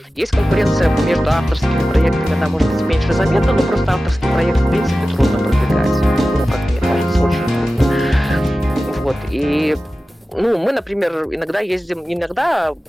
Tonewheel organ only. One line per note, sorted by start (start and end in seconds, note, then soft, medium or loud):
0.51 1.25 G3 medium
0.51 1.24 A#3 medium
0.51 1.25 C4 medium
0.51 1.25 D#4 medium
1.63 2.27 G3 medium
1.63 2.27 A#3 medium
1.63 2.27 C4 medium
1.63 2.27 F4 medium
2.60 2.92 G3 medium
2.60 2.92 A#3 medium
2.60 2.92 C4 medium
2.60 2.92 D#4 medium
3.10 3.84 G3 medium
3.10 3.84 A#3 medium
3.10 3.84 C4 medium
3.10 3.84 F4 medium
4.23 4.87 G3 medium
4.23 4.87 A#3 medium
4.23 4.87 C4 medium
4.23 4.87 F4 medium
5.20 5.52 G3 medium
5.20 5.52 A#3 medium
5.20 5.52 C4 medium
5.20 5.52 F4 medium
5.70 6.44 F3 medium
5.70 6.44 G#3 medium
5.70 6.44 C4 medium
5.70 6.44 D#4 medium
6.82 7.46 F3 medium
6.82 7.46 G#3 medium
6.82 7.47 C4 medium
6.82 7.46 F4 medium
7.79 8.12 F3 medium
7.79 8.12 G#3 medium
7.79 8.12 C4 medium
7.79 8.12 F4 medium
8.30 9.04 F3 medium
8.30 9.04 G#3 medium
8.30 9.04 C4 medium
8.30 9.04 D#4 medium
9.43 10.07 F3 medium
9.43 10.07 G#3 medium
9.43 10.07 C4 medium
9.43 10.07 D#4 medium
10.40 10.72 F3 medium
10.40 10.72 G#3 medium
10.40 10.72 C4 medium
10.40 10.72 D#4 medium